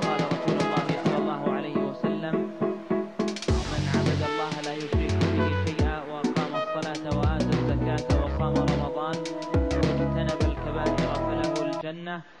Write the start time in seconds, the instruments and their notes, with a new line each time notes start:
Already playing: ambient pad E4 D#5 B5, riser
0.02 analog synth bass B1, clean electric guitar G#3 E4 F#4 G#4, trumpet G#4, kick, snare, closed hi-hat
0.19 snare, closed hi-hat
0.31 analog synth bass E2, snare
0.47 clean electric guitar G#3 E4 F#4 G#4, snare, closed hi-hat
0.60 clean electric guitar G#3 E4 F#4 G#4, trumpet G#4, kick, snare, closed hi-hat
0.77 snare
0.89 analog synth bass B1, snare
1.05 analog synth bass G#1, clean electric guitar G#3 E4 F#4 G#4, snare, closed hi-hat
1.17 clean electric guitar G#3 E4 F#4 G#4
1.46 clean electric guitar G#3 E4 F#4 G#4
1.75 clean electric guitar G#3 E4 F#4 G#4
2.04 clean electric guitar G#3 E4 F#4 G#4
2.33 clean electric guitar G#3 E4 F#4 G#4
2.62 clean electric guitar G#3 E4 F#4 G#4
2.90 clean electric guitar G#3 E4 F#4 G#4
3.19 clean electric guitar G#3 E4 F#4 G#4, closed hi-hat
3.28 closed hi-hat
3.36 closed hi-hat
3.42 closed hi-hat
3.48 analog synth bass F#1, clean electric guitar A3 E4 F#4 G#4, kick, closed hi-hat, crash, downlifter
3.65 analog synth bass F#1
3.73 ambient pad A4
3.77 slap bass F#1
3.94 clean electric guitar A3 E4 F#4 G#4, closed hi-hat
4.06 snare, closed hi-hat
4.23 trumpet A4
4.52 snare, closed hi-hat
4.64 closed hi-hat
4.80 closed hi-hat
4.93 clean electric guitar A3 E4 F#4 G#4, kick
5.09 analog synth bass F#2, closed hi-hat
5.21 slap bass F#2, snare, closed hi-hat
5.37 clean electric guitar A3 E4 F#4 G#4, trumpet B4
5.51 trumpet B4
5.67 snare, closed hi-hat
5.79 clean electric guitar B3 D#4 F#4 A4, ambient pad D#4, kick, closed hi-hat
6.16 ambient pad B4
6.24 clean electric guitar B3 D#4 F#4 A4, closed hi-hat
6.30 ambient pad A5
6.37 snare, closed hi-hat
6.54 trumpet D#5
6.66 trumpet D#5
6.82 snare, closed hi-hat
6.95 closed hi-hat
7.11 slap bass B1, closed hi-hat
7.23 kick, snare
7.40 clean electric guitar B3 D#4 F#4 C#5, closed hi-hat
7.52 slap bass B1, snare, closed hi-hat
7.69 kick
7.80 clean electric guitar B3 D#4 F#4 A4
7.98 closed hi-hat
8.09 analog synth bass C#2, clean electric guitar C#4 D#4 E4 B4, ambient pad E4, kick, closed hi-hat
8.26 analog synth bass C#2
8.35 ambient pad D#5
8.39 slap bass C#2
8.49 ambient pad B5
8.55 clean electric guitar C#4 D#4 E4 B4, closed hi-hat
8.68 snare, closed hi-hat
9.13 snare, closed hi-hat
9.25 closed hi-hat
9.42 closed hi-hat
9.54 clean electric guitar C#4 D#4 E4 B4, kick
9.71 analog synth bass C#2, closed hi-hat
9.83 slap bass C#2, snare, closed hi-hat
9.99 clean electric guitar C#4 D#4 E4 B4
10.29 snare, closed hi-hat
10.40 clean electric guitar B3 D#4 E4 G#4, kick, closed hi-hat
10.57 analog synth bass E1
10.86 clean electric guitar B3 D#4 E4 G#4, closed hi-hat
10.98 snare, closed hi-hat
11.03 ambient pad G#5
11.15 analog synth bass D#1, closed hi-hat
11.44 snare, closed hi-hat
11.56 closed hi-hat
11.73 closed hi-hat